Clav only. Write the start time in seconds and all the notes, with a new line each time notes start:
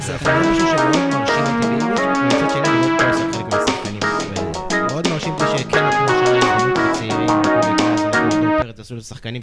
0.25 A#3 D#4 E4 G#4
0.59 F#3
0.77 A#3 D#4 E4 G#4
0.95 F#3
1.28 A#3 D#4 E4 G#4
1.47 E4 G#4
1.63 E4 G#4
1.82 F#3
1.97 E4 G#4
2.31 F#3
2.65 A#3 D#4 E4 G#4
2.84 E4 G#4
2.98 A#3 D#4 E4 G#4
3.33 F#3
3.52 A#3 D#4 E4 G#4
3.67 F#3
4.02 A#3 D#4 E4 G#4
4.21 E4 G#4
4.37 E4 G#4
4.55 F#3
4.70 E4 G#4
5.05 E4 G#4
5.24 F#3
5.40 A#3 D#4 E4 G#4
5.73 A#3 C#4 F#4
6.07 G#2 D#3
6.25 A#3 C#4 F#4
6.42 G#2 D#3
6.75 A#3 C#4 F#4
6.93 C#4 F#4
7.09 C#4 F#4
7.28 G#2 D#3
7.44 C#4 F#4
7.79 G#2 D#3
8.13 A#3 C#4 F#4
8.31 C#4 F#4